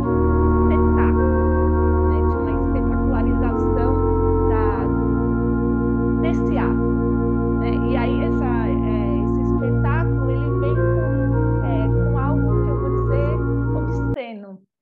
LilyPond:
<<
  \new Staff \with { instrumentName = "Pipe organ" } { \time 4/4 \key bes \minor \tempo 4 = 52 << { bes'4 c''8 bes'8 bes'4 a'4 | bes'2. r4 | bes'4 c''8 bes'8 bes'8 aes'8 bes'4 | } \\ { <ees, bes ees' ges'>2 <f, bes des' f'>4 <f, c' ees' f'>4 | <bes, bes des' f'>1 | bes,16 des'16 f'16 ges'16 f'16 des'16 ees'16 des'16 f16 des'16 f'16 ges'16 f'16 des'16 ees'16 des'16 | } >> }
  \new Staff \with { instrumentName = "Pipe organ" } { \clef bass \time 4/4 \key bes \minor ees,,2 f,,4 f,,4 | bes,,1 | bes,,1 | }
>>